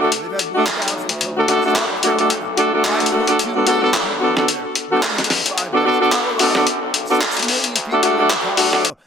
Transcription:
Already playing: analog synth bass D2
0.00 horn section A3 D4 F#4 A4
0.12 closed hi-hat
0.39 closed hi-hat
0.55 horn section A3 D4 F#4 A4
0.66 analog synth bass B1, clap, closed hi-hat
0.82 closed hi-hat
0.88 closed hi-hat
1.09 analog synth bass D2, closed hi-hat
1.21 closed hi-hat
1.37 horn section A3 D4 F#4 A4
1.48 analog synth bass F#2, horn section A3 D4 F#4 A4, closed hi-hat
1.64 horn section A3 D4 F#4 A4
1.76 clap, closed hi-hat
1.91 analog synth bass B1
2.03 horn section A3 D4 F#4 A4, closed hi-hat
2.19 horn section A3 D4 F#4 A4, closed hi-hat
2.30 closed hi-hat
2.57 horn section A3 D4 F#4 A4, closed hi-hat
2.73 analog synth bass D2, horn section A3 D4 F#4 A4
2.85 clap, closed hi-hat
3.00 analog synth bass D2, closed hi-hat
3.06 closed hi-hat
3.12 horn section A3 D4 F#4 A4
3.27 analog synth bass D2, horn section A3 D4 F#4 A4, closed hi-hat
3.39 analog synth bass B1, closed hi-hat
3.55 horn section B3 D4 F#4 A4
3.66 horn section B3 D4 F#4 A4, closed hi-hat
3.82 analog synth bass B1, horn section B3 D4 F#4 A4
3.94 clap, closed hi-hat
4.21 analog synth bass B1, horn section B3 D4 F#4 A4
4.37 horn section B3 D4 F#4 A4, snare
4.48 closed hi-hat
4.75 closed hi-hat
4.91 horn section B3 D4 F#4 A4
5.03 analog synth bass A1, clap, closed hi-hat
5.18 snare, closed hi-hat
5.24 closed hi-hat
5.30 snare, open hi-hat
5.46 analog synth bass B1, closed hi-hat
5.58 closed hi-hat
5.73 horn section B3 D4 F#4 A4
5.85 horn section B3 D4 F#4 A4
6.01 horn section B3 D4 F#4 A4
6.12 clap, closed hi-hat
6.39 analog synth bass F#2, horn section B3 D4 F#4 A4, open hi-hat
6.55 horn section B3 D4 F#4 A4, snare
6.67 closed hi-hat
6.82 analog synth bass B1
6.94 closed hi-hat
7.10 analog synth bass B1, horn section B3 D4 F#4 A4
7.21 clap, closed hi-hat
7.37 closed hi-hat
7.39 closed hi-hat
7.43 closed hi-hat
7.44 closed hi-hat, open hi-hat
7.64 closed hi-hat
7.76 analog synth bass D2, closed hi-hat
7.92 horn section A3 D4 F#4 A4
8.03 horn section A3 D4 F#4 A4, closed hi-hat
8.19 analog synth bass D2, horn section A3 D4 F#4 A4
8.30 clap, closed hi-hat
8.57 analog synth bass D2, horn section A3 D4 F#4 A4, open hi-hat
8.73 horn section A3 D4 F#4 A4, snare
8.85 closed hi-hat

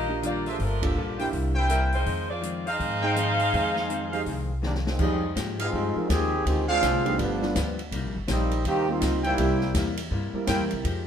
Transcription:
Already playing: upright bass A#1, hollow-body jazz guitar D#3 G3 D4 F4, saxophone section A#3 F4 G4 D#5
0.09 grand piano A#3 D4 F4 G4
0.22 hollow-body jazz guitar D#3 G3 D4 F4, cross-stick, closed hi-hat
0.27 saxophone section A#3 F4 G4 D5
0.46 saxophone section G#3 D4 F4 C5, trumpet section F4 A4 A#4 E5, open hi-hat
0.59 upright bass G1, saxophone section F3 A3 D4 A#4, hollow-body jazz guitar G3 A#3 F4 A4, kick, open hi-hat
0.82 saxophone section F3 A#3 D4 G4, grand piano A#3 D4 F4 A4, kick, ride
0.96 upright bass A#1, hollow-body jazz guitar G3 A#3 F4 A4
1.19 grand piano A#3 D4 E4 G4, trumpet section E4 A#4 C5 G5, open hi-hat
1.31 upright bass C2, hollow-body jazz guitar C3 G3 A#3 E4, kick, open hi-hat
1.55 trumpet section E4 A#4 C5 G5
1.69 hollow-body jazz guitar C3 G3 A#3 E4, saxophone section G3 C4 E4 A#4, cross-stick, closed hi-hat
1.92 saxophone section G#3 D#4 F4 C5, open hi-hat
2.05 hollow-body jazz guitar F2 D#3 G#3 C4, upright bass F2, kick, open hi-hat
2.30 saxophone section C4 F4 G#4 D5
2.41 hollow-body jazz guitar F2 D#3 G#3 C4, closed hi-hat
2.66 trumpet section D#4 G#4 C5 F5, saxophone section D#4 G#4 C5 F5, open hi-hat
2.78 hollow-body jazz guitar F2 D#3 G#3 C4, upright bass G#2, kick, open hi-hat
3.02 grand piano G#3 C4 D#4 G5, trumpet section D#4 C5 G5
3.15 hollow-body jazz guitar F2 D#3 G#3 C4, cross-stick, closed hi-hat
3.39 open hi-hat
3.51 hollow-body jazz guitar F2 D#3 G#3, upright bass F2, grand piano G#3 C4 D#4 G5, kick, open hi-hat
3.56 hollow-body jazz guitar C4
3.76 snare
3.89 hollow-body jazz guitar F2 D#3 G#3 C4, closed hi-hat
4.12 grand piano G#3 C4 D#4 G4, trumpet section D#4 G#4 C5 F5, open hi-hat
4.26 upright bass C2, hollow-body jazz guitar F2 D#3 G#3 C4, kick, open hi-hat
4.62 hollow-body jazz guitar F2 D#3 G#3 C4, trombone section D#3 G3 A#3 D4, snare
4.75 snare
4.87 trombone section D#3 F3 G#3 C4, snare
4.99 upright bass F2, grand piano F3 G#3 C4 D#4 G4, hollow-body jazz guitar F3 G#3 D#4, trombone section G3 G#3 C4 D#4, kick, crash
5.04 hollow-body jazz guitar G4
5.35 upright bass G#2, hollow-body jazz guitar F3 G#3 D#4 G4, kick, snare, hi-hat pedal, ride
5.59 trombone section G#3 C4 D#4 F4, trumpet section D#4 G4 G#4 F5, ride
5.72 upright bass G2, hollow-body jazz guitar F3 G#3 D#4 G4, kick
5.96 grand piano F3 G#3 C4 D#4 A#4, muted upright bass stroke
6.09 upright bass D#2, trombone section D#3 C4 G4 G#4, hollow-body jazz guitar F3 G#3 D#4 G4, kick, snare, hi-hat pedal, ride
6.45 upright bass D2, hollow-body jazz guitar D3 G#3 C4 F4, trombone section D#3 G#3 C4 G4, kick, ride
6.68 trombone section G#3 C4 D4 F4, trumpet section D4 G#4 C5 F5
6.82 upright bass C2, hollow-body jazz guitar D3 G#3 C4 F4, kick, snare, hi-hat pedal, ride
7.05 trombone section F3 G#3 C4 D#4, grand piano G3 A3 B3 D4 F4, ride
7.17 upright bass G1, hollow-body jazz guitar G2 F3 B3 D4, trombone section F3 G3 B3 D4, kick, ride
7.41 grand piano G3 A3 B3 D4 F4, snare
7.55 upright bass D2, hollow-body jazz guitar G2 F3 B3 D4, kick, snare, hi-hat pedal, ride
7.79 ride
7.91 upright bass C2, hollow-body jazz guitar C3 G3 A#3 D#4, kick, ride
8.04 upright bass A#1
8.16 upright bass G1
8.28 upright bass A#1, hollow-body jazz guitar C3 G3 A#3 D#4, trombone section G3 A#3 C4 D#4, kick, snare, hi-hat pedal, ride
8.51 ride
8.65 upright bass D#2, hollow-body jazz guitar C3 G3 A#3 D#4, trombone section D#3 A#3 C4 G4, kick, ride
8.88 grand piano G3 A#3 C4 D#4 G4, trombone section A#3 C4 D#4 F4
9.01 upright bass C#2, hollow-body jazz guitar C3 G3 A#3 D#4, kick, snare, hi-hat pedal, ride
9.24 trombone section G3 A#3 C4 E4, trumpet section E4 A#4 C5 G5, ride
9.38 upright bass C2, hollow-body jazz guitar C3 G3 A#3, grand piano G3 A#3 C4 E4 G4, kick, ride
9.42 hollow-body jazz guitar E4
9.61 snare
9.74 upright bass E2, hollow-body jazz guitar C3 G3 A#3 E4, kick, snare, hi-hat pedal, ride
9.97 ride
10.11 upright bass G2, hollow-body jazz guitar C3 G3 A#3 E4, kick
10.34 grand piano G3 A#3 C4 E4 A#4, muted upright bass stroke
10.47 upright bass F#2, hollow-body jazz guitar C3 G3 A#3 E4, trumpet section E4 A#4 C5 G5, kick, snare, hi-hat pedal, ride
10.59 upright bass E2
10.71 upright bass C2, ride
10.84 upright bass F2, hollow-body jazz guitar F3 G#3 D#4 G4, kick, ride

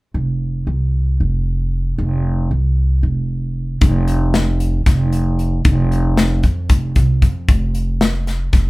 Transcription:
0.14 upright bass F1
0.67 upright bass C2
1.20 upright bass F1
1.98 upright bass F1
2.51 upright bass C2
3.03 upright bass F1
3.81 upright bass F1, kick, closed hi-hat
4.08 closed hi-hat
4.34 snare, closed hi-hat
4.60 closed hi-hat
4.86 upright bass F1, kick, snare, closed hi-hat
5.12 closed hi-hat
5.39 closed hi-hat
5.65 upright bass F1, kick, closed hi-hat
5.92 closed hi-hat
6.17 snare, closed hi-hat
6.43 upright bass F2, kick, closed hi-hat
6.69 upright bass F1, kick, closed hi-hat
6.96 upright bass C2, kick, closed hi-hat
7.22 upright bass F2, kick, closed hi-hat
7.48 upright bass F1, kick, closed hi-hat
7.75 closed hi-hat
8.01 snare, closed hi-hat
8.27 snare, closed hi-hat
8.53 upright bass F1, kick, snare, closed hi-hat

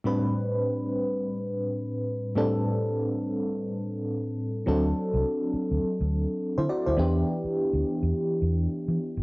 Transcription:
0.04 fm electric piano A2 G3 C4 D4 B4
2.36 fm electric piano A2 G3 C4 D4 A4
4.66 fingered electric bass D2, fm electric piano F#3 C4 D4 A4
5.14 fingered electric bass C2
5.54 muted fingered electric bass stroke
5.71 fingered electric bass D2
5.83 muted fingered electric bass stroke
6.01 fingered electric bass D2
6.58 fingered electric bass D3, fm electric piano E4 C5
6.69 fm electric piano F#4 D5
6.86 fingered electric bass D2, fm electric piano E4 C5
6.97 fingered electric bass E2, fm electric piano E3 B3 D4 G4
7.45 muted fingered electric bass stroke
7.73 fingered electric bass D2
8.03 fingered electric bass E2
8.42 fingered electric bass E2
8.88 fingered electric bass E3
9.17 fingered electric bass G1

